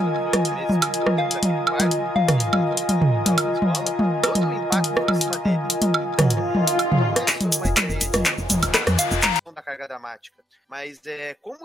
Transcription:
Already playing: F4 A#4 D#5 G#5
0.33 cross-stick, closed hi-hat, high tom
0.45 closed hi-hat
0.69 high tom
0.82 closed hi-hat, high woodblock
0.94 closed hi-hat
1.07 cross-stick, high tom
1.18 F5
1.31 closed hi-hat
1.43 closed hi-hat, high tom
1.67 high woodblock
1.80 closed hi-hat, high tom
1.91 closed hi-hat
2.16 F5, high tom
2.28 cross-stick, closed hi-hat, mid tom
2.40 closed hi-hat
2.53 high tom, high woodblock
2.77 closed hi-hat
2.89 closed hi-hat, high tom
3.02 mid tom
3.26 closed hi-hat, high tom
3.38 closed hi-hat, high woodblock
3.62 high tom
3.75 closed hi-hat
3.87 closed hi-hat
3.99 high tom
4.24 cross-stick, closed hi-hat, high woodblock
4.35 closed hi-hat, high tom
4.72 closed hi-hat, high tom
4.84 closed hi-hat
4.97 cross-stick
5.08 high tom, high woodblock
5.21 closed hi-hat
5.33 closed hi-hat
5.45 high tom
5.70 closed hi-hat
5.82 closed hi-hat, high tom
5.94 high woodblock
6.19 cross-stick, closed hi-hat, mid tom, high tom
6.30 closed hi-hat, swell
6.55 high tom
6.67 closed hi-hat
6.79 closed hi-hat, high woodblock
6.92 mid tom, high tom
7.16 cross-stick, closed hi-hat
7.28 kick, clap, closed hi-hat, riser, shaker
7.41 closed hi-hat, high tom, shaker
7.52 closed hi-hat, shaker
7.65 F1, shaker
7.77 kick, clap, closed hi-hat, high tom, high woodblock, shaker
7.89 F1, shaker
8.01 F1, closed hi-hat, shaker
8.13 F1, cross-stick, closed hi-hat, high tom, shaker
8.25 kick, clap, closed hi-hat, shaker
8.38 F1, shaker
8.50 F1, closed hi-hat, high tom, shaker
8.62 D#1, closed hi-hat, high woodblock, shaker
8.74 kick, cross-stick, clap, closed hi-hat, shaker
8.87 F2, kick, cross-stick, closed hi-hat, high tom, shaker
8.99 F5, closed hi-hat, shaker
9.11 F1, shaker
9.22 A#5, kick, clap, closed hi-hat, high tom, shaker
9.36 A#5, closed hi-hat, shaker

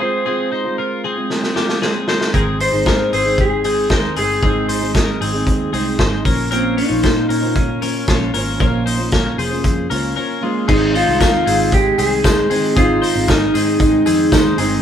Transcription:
0.00 F3 G#3 C4 F4 G#4 C5
0.26 F3 G#3 C4 F4 G#4
0.52 D#4 C5
0.64 G#3 C4 F4
0.78 F4 A#4
1.04 C4 G#4
1.15 G#3 C4 F4
1.30 snare
1.43 snare
1.55 F3 G#3 A#3 C4 F4 G4, snare
1.69 snare
1.81 F3 G#3 C4 F4 G#4, snare
2.07 F3 G#3 C4 D#4 F4 C5, snare
2.21 snare
2.34 G#1 G#2 D#3 G#3 C4 D#4 G#4 A#4, kick, closed hi-hat
2.60 D#4 C5, open hi-hat
2.72 G#1 G#3 C4 D#4 G#4
2.86 G#2 D#4 A#4, kick, snare, closed hi-hat
3.13 G#1 C4 G#4 C5, open hi-hat
3.24 G#3 C4 D#4 G#4
3.38 G#4, kick, closed hi-hat
3.63 G#3 C4 D#4 G#4, open hi-hat
3.89 D#2 G#3 C4 D#4 G#4 A#4 C5, kick, snare, closed hi-hat
4.16 G1 G#3 C4 D#4 G#4, open hi-hat
4.42 G#1 G#2 D#3 G#3 C4 D#4 G#4, kick, closed hi-hat
4.69 D#4 C5, open hi-hat
4.81 G#3 C4 D#4 G#4
4.94 D#4 A#4, kick, snare, closed hi-hat
5.21 G#1 C4 G#4, open hi-hat
5.33 G#3 C4 D#4 G#4
5.47 D#2, kick, closed hi-hat
5.72 C2 G#3 C4 D#4 G#4, open hi-hat
5.98 G#1 G#3 C4 D#4 G#4 C5, kick, snare, closed hi-hat
6.25 A#1 A#3 C#4 F4 A#4 C5, kick, open hi-hat
6.51 A#2 F3 A#3 C4 C#4 F4 A#4 C5, closed hi-hat
6.77 D#4 F4 C#5, open hi-hat
6.90 A#1 A#3 C#4 F4 C5
7.03 A#2 F4 C5, kick, snare, closed hi-hat
7.29 A#2 C#4 A#4, open hi-hat
7.43 A#3 C#4 F4 C5
7.55 C#4, kick, closed hi-hat
7.82 A#3 C#4 F4 A#4 C5, open hi-hat
8.07 A#1 A#3 C#4 F4 C5 C#5, kick, snare, closed hi-hat
8.33 G#1 A#3 C#4 F4 A#4 C5, open hi-hat
8.60 A#1 A#2 F3 A#3 C#4 F4 A#4 C5, kick, closed hi-hat
8.86 D#4 C5, open hi-hat
8.98 A#3 C#4 F4 C5
9.12 C#4 A#4, kick, snare, closed hi-hat
9.38 F1 G#4 C5, open hi-hat
9.50 A#3 C#4 F4 C5
9.64 F2, kick, closed hi-hat
9.89 C#2 A#3 C#4 F4 A#4 C5, open hi-hat
10.15 A#3 C#4 F4 A#4 C5
10.41 G#3 A#3 C#4 F4 C5
10.67 G#1 D#3 G#3 C4 D#4 G#4, kick, crash
10.71 D#4
10.94 D#4 F4 C5, open hi-hat, tambourine
11.06 C2 G#3 C4 D#4
11.20 D#4 A#4, kick, snare, closed hi-hat, tambourine
11.45 G#1 D#3 G#3 C4 D#4 G#4, open hi-hat, tambourine
11.72 D#3 G#3 C4 D#4 G4, kick, closed hi-hat, tambourine
11.98 C2 C4 G#4, open hi-hat, tambourine
12.24 G#2 D#3 G#3 C4 D#4 C5, kick, snare, closed hi-hat, tambourine
12.50 G#2 D#3 G#3 C4 D#4 G#4, open hi-hat, tambourine
12.74 G#1 D#3 G#3 C4 D#4 F4 G#4, kick, closed hi-hat, tambourine
12.78 C4 D#4
13.02 D#4 C5, open hi-hat, tambourine
13.14 G#1 G#3 C4 D#4
13.28 D#4 A#4, kick, snare, closed hi-hat, tambourine
13.53 G#2 D#3 G#3 C4 D#4 G#4, open hi-hat, tambourine
13.79 G#2 D#3 G#3 C4 D#4, kick, closed hi-hat, tambourine
14.06 F2 C4 G#4, open hi-hat, tambourine
14.32 D#2 G#2 D#3 G#3 C4 D#4 C5, kick, snare, closed hi-hat, tambourine
14.58 G1 G#2 D#3 G#3 C4 D#4 G#4, open hi-hat, tambourine

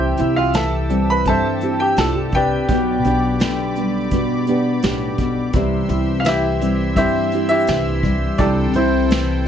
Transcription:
Already playing: C2 C3 E3 G3 G4 C5 E5 G5 E6
0.17 C2 E4, closed hi-hat
0.36 F4 F5
0.53 E3 A4 E5 A5, snare, closed hi-hat
0.89 G3 C4, closed hi-hat
1.10 B4 B5
1.25 G2 C4 A4 C5 E5 A5, kick, closed hi-hat
1.61 C4 E4 G4, closed hi-hat
1.80 G4 G5
1.96 C2 D3 F4 A4 A5, snare, closed hi-hat
2.15 G4
2.32 C3 B4 G5, kick, closed hi-hat
2.36 G4 D5
2.68 B1 B2 B3 D5 B5 D6, kick, closed hi-hat
3.04 B1 D4 G4, closed hi-hat
3.40 D3, snare, closed hi-hat
3.76 G3 B3, closed hi-hat
4.11 B2 B3, kick, closed hi-hat
4.47 B3 D4 G4, closed hi-hat
4.82 B1 A2 G4, snare, closed hi-hat
5.18 B2, kick, closed hi-hat
5.52 C2 C3 E3 G3 C4 E5 C6 E6, kick, closed hi-hat
5.57 E4
5.89 C2 E4, closed hi-hat
6.20 E3 F5
6.25 E4 G4 E5, snare, closed hi-hat
6.61 G3 C4, closed hi-hat
6.95 G2 C4 E4 G4 C5 E5, kick, closed hi-hat
7.32 C4 E4 G4, closed hi-hat
7.49 E4 G4 E5
7.67 C2 E3 G4, snare, closed hi-hat
8.03 G3, kick, closed hi-hat
8.37 C2 C3 G3 D4 G4 A4 D5 G5, kick, closed hi-hat
8.73 C2 C4 E4 C5, closed hi-hat
9.10 E3, snare, closed hi-hat

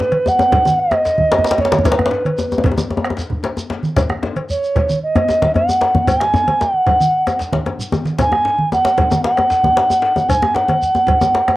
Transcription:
Already playing: B4
0.00 djembe slap, djembe tone
0.12 cowbell, high conga
0.26 F#5, djembe tone, high conga, shekere
0.39 djembe tone, shekere
0.52 bombo rim, bombo low, cowbell, djembe slap, djembe bass, low conga
0.65 djembe tone, high conga, shekere
0.80 D#5
0.91 bombo rim, cowbell, djembe tone
1.06 djembe slap, shekere
1.18 bombo low, high conga, low conga, djembe bass
1.32 bombo rim, cowbell, djembe slap, djembe tone
1.39 djembe bass
1.45 djembe slap, shekere
1.51 djembe slap
1.58 C#5, djembe slap, djembe bass
1.65 djembe slap
1.72 djembe slap, high conga, shekere
1.79 djembe bass
1.84 B4, bombo rim, bombo low, cowbell, djembe slap, high conga, djembe bass, low conga, shekere
1.92 djembe slap
1.98 bombo rim, high conga, djembe bass
2.06 djembe slap
2.11 bombo rim, djembe slap, djembe tone
2.25 cowbell, high conga
2.38 djembe tone, shekere
2.51 djembe slap, djembe tone, shekere
2.58 djembe tone
2.64 bombo rim, bombo low, cowbell, djembe slap, djembe bass, low conga
2.72 djembe tone
2.77 djembe tone, high conga, shekere
2.91 djembe tone
2.97 djembe tone
3.05 bombo rim, cowbell
3.10 djembe tone
3.17 djembe slap, shekere
3.30 bombo low, low conga, djembe bass
3.43 bombo rim, cowbell, djembe slap, djembe tone
3.57 djembe tone, shekere
3.70 djembe slap, djembe tone
3.83 high conga, shekere
3.96 bombo rim, bombo low, cowbell, djembe slap, high conga, low conga, djembe bass, shekere
4.10 bombo rim, djembe tone, high conga
4.22 bombo rim, djembe slap, djembe tone
4.36 cowbell, high conga
4.49 C#5, high conga, shekere
4.63 djembe slap, shekere
4.76 bombo rim, bombo low, cowbell, djembe slap, low conga
4.89 djembe tone, high conga, shekere
5.03 D#5
5.15 bombo rim, cowbell, djembe bass
5.28 djembe slap, djembe tone, shekere
5.42 bombo low, djembe slap, high conga, djembe bass, low conga
5.54 F#5, bombo rim, cowbell, djembe tone, djembe bass
5.69 djembe tone, shekere
5.81 djembe slap
5.95 high conga, djembe bass
6.07 G#5, bombo low, cowbell, djembe slap, high conga, djembe tone, djembe bass, low conga, shekere
6.20 bombo rim, djembe slap, high conga
6.34 djembe slap, djembe tone, djembe bass, shekere
6.48 cowbell, high conga, djembe tone
6.61 F#5, djembe slap, shekere
6.74 high conga
6.86 bombo low, cowbell, djembe slap, high conga, djembe bass, low conga
7.00 bombo rim, djembe tone, high conga, shekere
7.13 djembe slap
7.26 bombo rim, cowbell, high conga, djembe tone, shekere
7.39 bombo rim, djembe slap, shekere
7.52 bombo low, djembe slap, high conga, low conga, djembe bass
7.65 bombo rim, cowbell, high conga, djembe tone
7.79 low conga, djembe bass, shekere
7.92 djembe slap, high conga, djembe tone, shekere
8.05 bombo rim, djembe slap, high conga, shekere
8.18 G#5, bombo rim, bombo low, cowbell, djembe slap, high conga, low conga, djembe bass, shekere
8.32 bombo rim, djembe tone, high conga
8.45 bombo rim, djembe slap, djembe tone
8.58 high conga
8.72 F#5, high conga, djembe tone, shekere
8.85 djembe slap, shekere
8.97 bombo rim, bombo low, cowbell, djembe slap, djembe tone, djembe bass, low conga
9.10 djembe tone, high conga, shekere
9.24 F#5, djembe slap
9.37 bombo rim, cowbell, djembe tone
9.50 djembe slap, shekere
9.63 bombo low, high conga, djembe tone, djembe bass, low conga
9.76 bombo rim, cowbell, djembe slap, djembe tone
9.90 djembe tone, shekere
10.02 djembe slap
10.16 djembe tone, high conga, shekere
10.29 G#5, bombo low, cowbell, high conga, djembe bass, low conga, shekere
10.42 bombo rim, djembe tone, high conga
10.55 F#5, bombo rim, djembe slap, djembe tone
10.68 cowbell, djembe tone, high conga
10.82 shekere
10.95 djembe tone, shekere
11.07 bombo rim, bombo low, cowbell, djembe slap, djembe bass, low conga
11.21 djembe tone, high conga, shekere
11.35 djembe slap
11.48 bombo rim, cowbell, djembe tone

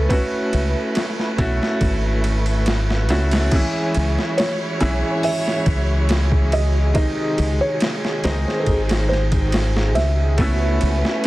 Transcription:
Already playing: A4 B4
0.09 A3 C#4 E4 F#4 B4, kick, ride
0.53 C#2, ride
0.95 snare, ride
1.19 snare
1.38 B1 A3 C#4 E4 F#4, kick, ride
1.63 snare
1.81 G#1, kick, ride
2.24 ride
2.46 ride
2.66 snare, ride
2.90 snare
3.09 C#2 A3 C#4 E4 F#4, snare, ride
3.31 snare, ride
3.52 E3 G#3 C#4 E4 F#4 C#5, kick, crash, ride
3.95 C#2, ride
4.19 snare
4.37 C#5, snare, ride
4.80 B1 E3 G#3 C#4 E4, ride
5.23 E5, open hi-hat
5.48 snare
5.66 C#2, kick, ride
6.09 snare, ride
6.32 kick
6.52 D#5, ride
6.94 C3 D#3 G#3 D#4 G#4 D#5, kick, ride
7.38 C#2, ride
7.61 C#5
7.80 snare, ride
8.05 snare
8.24 C#2 D#3 G#3 C4 D#4 C5, snare, ride
8.48 snare
8.60 A4
8.66 G#1 G#4, kick, ride
8.89 snare, ride
9.09 C5, snare
9.32 kick, ride
9.52 snare, ride
9.77 snare
9.95 C#2 E5, snare, ride
10.38 A3 B3 C#4 E4 B4, kick, ride
10.81 C#2, ride
11.05 snare

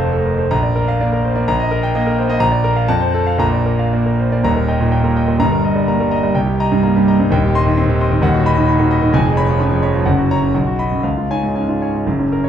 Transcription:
Already playing: F1 F2 A4 F5 A5
0.00 A3 C5
0.12 A4
0.25 A#4
0.38 A3 C5
0.51 A#1 A#5
0.63 D5
0.76 A#4
0.88 F5
1.00 A#3 D5
1.12 A#4
1.25 C5
1.35 A#3 D5
1.48 A#1 A#5
1.60 D#5
1.71 A#4
1.83 G5
1.95 A#3 D#5
2.07 A#4
2.18 C5
2.29 A#3 D#5
2.40 A#1 A#5
2.52 D5
2.64 A#4
2.76 F5
2.88 F2 A5
3.00 C5
3.14 A4
3.27 F5
3.38 A#1 A#2 A#5
3.53 D5
3.66 A#4
3.79 F5
3.93 A#3 D5
4.06 A#4
4.20 C5
4.32 A#3 D5
4.44 D#1 D#2 A#5
4.56 A#4
4.68 D#5 G5
4.80 A#2
4.92 A#3 G5
5.04 A#2 A#4
5.16 D#5 G5
5.28 A#2
5.39 G1 G2 A#5
5.52 A#4
5.64 D#5 A#5
5.76 G3
5.88 A#3 A#5
6.00 G3 A#4
6.11 D#5 A#5
6.23 G3
6.35 C2 G5
6.47 G4
6.60 D#5 A#5
6.72 G2
6.83 A#3 A#5
6.96 G2 G4
7.08 D#5 A#5
7.20 G2
7.31 D#1 D#2 G5
7.44 G4
7.55 D#5 C6
7.67 D#3
7.77 C4 C6
7.89 D#3 G4
8.00 D#5 C6
8.12 D#3
8.22 D#1 D#2 F#5
8.34 F#4
8.45 D#5 B5
8.57 D#3
8.68 D#4 B5
8.79 D#3 F#4
8.91 D#5 B5
9.02 D#3
9.13 F1 F2 G#5
9.26 G#4
9.37 C#5 B5
9.49 F3
9.60 C#4 B5
9.71 F3 G#4
9.83 C#5 B5
9.94 F3
10.05 F#1 F#2 F#5
10.18 F#4
10.31 C#5 A#5
10.42 C#3
10.54 B1 F#5
10.67 F#4
10.79 D#5 B5
10.92 F#2
11.03 C#2 F5
11.17 F4
11.30 D#4 C#5 G#5
11.43 G#2
11.55 C#4 G#5
11.68 G#2 F4
11.82 C#5 G#5
11.94 G#2
12.06 F#1 F#2
12.19 C#4
12.32 A#4
12.44 C#5

